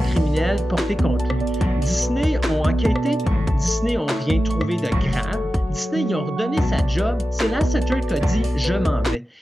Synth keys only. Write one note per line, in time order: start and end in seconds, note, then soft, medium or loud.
0.00 1.18 A5 loud
0.17 1.40 D5 medium
0.36 1.61 B4 medium
0.99 2.23 B3 medium
1.20 1.61 A5 loud
1.41 1.80 D5 medium
1.62 2.84 A5 loud
1.81 3.04 D5 medium
2.02 3.26 B4 medium
2.64 3.26 B3 medium
2.85 3.27 A5 loud
3.06 3.26 D5 medium
3.27 4.49 C#6 loud
3.48 4.70 A5 medium
3.68 4.92 A4 medium
4.30 4.92 A3 medium
4.50 4.91 C#6 loud
4.71 4.92 A5 medium
4.92 6.15 C#6 loud
5.13 6.35 F#5 medium
5.33 6.57 A4 medium
5.96 6.58 F#3 medium
6.16 6.57 C#6 loud
6.37 6.57 F#5 medium
6.57 7.80 A5 loud
6.79 8.02 D5 medium
6.98 8.23 B4 medium
7.61 8.85 B3 medium
7.82 8.23 A5 loud
8.03 8.42 D5 medium
8.24 9.15 A5 loud
8.43 9.15 D5 medium
8.64 9.15 B4 medium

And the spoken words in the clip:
criminelles portées contre lui. Disney ont enquêté, Disney n'ont rien trouvé de grave. Disney, ils ont redonné sa job. C'est Lasseter qui a dit Je m'en vais.